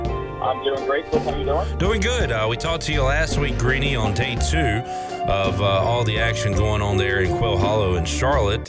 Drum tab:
HH |x---x-x---x-x---x-------|x---x-x---x-x---x-x---x-|
SD |------o-----------oooooo|------o-----------o-----|
BD |o---------o-o-----------|o---------o-o-----------|